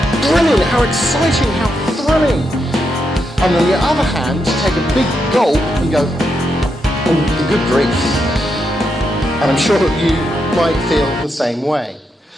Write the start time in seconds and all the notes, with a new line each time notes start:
Already playing: C#2 C#3 G#3 C#4 F4 G#4 F5
0.02 kick, shaker
0.13 G#1 C#3 G#3 C#4 F4 G#4, snare, open hi-hat, shaker
0.35 G2 C#3 G#3 C#4 F4 G#4, kick, shaker
0.56 F1 F3 C4 F4 G#4 F5, kick, open hi-hat, shaker
0.78 F3 C4 F4 G#4, kick, shaker
1.00 F1 F3 C4 F4 G#4, snare, shaker
1.22 F1 F3 C4 F4 G#4, mid tom, shaker
1.32 floor tom
1.43 F1 F2 C3 F3 C4 G#4 F5, kick, open hi-hat, shaker
1.65 G1 G2 D3 G3, kick, shaker
1.86 muted overdriven electric guitar stroke, muted picked electric bass stroke, snare, open hi-hat, shaker
2.08 G#1 G#2 D#3 G#3, kick, shaker
2.28 F1, kick, open hi-hat, shaker
2.32 F2 C3
2.50 F1 F2 C3, shaker
2.73 F1 F2 C3 F3, snare, open hi-hat, shaker
2.95 shaker
3.16 muted picked electric bass stroke, muted overdriven electric guitar stroke, kick, open hi-hat, shaker
3.38 C#2 C#3 G#3 C#4 G#4 G#5, kick, shaker
3.59 snare, open hi-hat, shaker
3.81 D#2 D#3 A#3 C4 D#4 G#4 F5, kick, shaker
4.02 F1 F2 C3, kick, open hi-hat, shaker
4.24 F1 F2 C3, shaker
4.45 C#2 C#3, snare, open hi-hat, shaker
4.50 G#3 C#4
4.66 D#2 D#3 A#3, kick, shaker
4.71 D#4
4.89 F1 F2 C3 F3, kick, crash, shaker
5.10 G1 G2 D3 G3, shaker
5.23 snare
5.32 muted picked electric bass stroke, muted overdriven electric guitar stroke, snare, open hi-hat, shaker
5.53 G#1 G#2 D#3 G#3, kick, shaker
5.75 F1 F2 C3, kick, open hi-hat, shaker
5.97 F1 F2 C3, shaker
6.19 F1 F2 C3 F3, snare, open hi-hat, shaker
6.40 shaker
6.63 muted picked electric bass stroke, muted overdriven electric guitar stroke, kick, open hi-hat, shaker
6.84 C#2 C#3 G#3 C#4 G#4 G#5, kick, shaker
6.96 snare, shaker
7.05 snare, open hi-hat, shaker
7.28 D#2 D#3 A#3 D#4, kick, shaker
7.50 A#1 A#2 F3 A#3 F4 F5, high tom, shaker
7.72 snare, shaker
7.93 C#2 C#3 G#3 C4 C#4 G#4 F5, mid tom, shaker
8.04 snare
8.14 D#2 D#3 A#3 D#4, floor tom, shaker
8.25 floor tom, shaker
8.35 G#1 G#3 C4 D#4 G#4, kick, open hi-hat
8.55 G#1 C4 E4
8.59 C4 F4
8.79 G#1 C4 D#4 F4, snare, open hi-hat
9.01 G#1 G#3 A#3 D#4, kick
9.22 D#2 D#3 G3 A#3 D#4 G4, kick, open hi-hat
9.45 D#2 D#4
9.65 D#2 A#3, snare, open hi-hat
9.88 D#2 D#4, kick
10.09 F1 F2 F3 G#3 C4 F4 G#4, kick, open hi-hat
10.31 F1 G#3 D#4 G4
10.35 G#4
10.52 G#1 C4, snare, open hi-hat
10.56 D#4 G#4
10.74 A#1 A#2 D3 F3 A#3 D4 A#4, kick
10.79 D4 F4 G#4
10.97 A#1 A#3 F4, kick, open hi-hat
11.01 A#4
11.19 A#1 D4 F4 A#4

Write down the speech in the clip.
brilliant, how exciting, how thrilling. And on the other hand, to take a big gulp and go, good grief. And I'm sure that you might feel the same way.